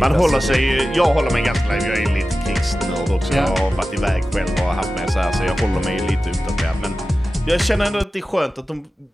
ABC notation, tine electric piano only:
X:1
M:4/4
L:1/16
Q:"Swing 16ths" 1/4=119
K:Ebdor
V:1 name="Tine electric piano"
[FBd]2 z [FBd]3 [FBc]3 [FBe] [FBe] z2 [FBc]3 | [FBd]2 z [FBd]3 [FBc]3 [FBe] [FBe] z2 [FBc]3 | [FGd]2 z [FGd]3 [FGc]3 [FGe] [FGe] z2 [FGc]3 | z16 |]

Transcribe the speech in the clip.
Man Alltså, håller det- sig, jag håller mig ganska live, jag är lite krigsnörd också. Ja. Jag har varit iväg själv och haft med så här, så jag håller mig lite uppdaterad. Men jag känner ändå att det är skönt att de